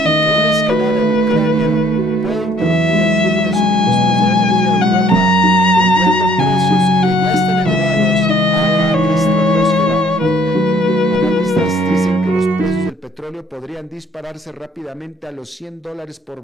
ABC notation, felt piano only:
X:1
M:4/4
L:1/8
Q:1/4=94
K:Bmix
V:1 name="Felt piano" clef=bass
D,, A, F A, D,, D, F A, | E,, G, F G, B,, G, F G, | F,, F, F F, C, F, F F, | C,, G, E G, G,, G, E G, |
D,, F, F F, F,, F, F F, |]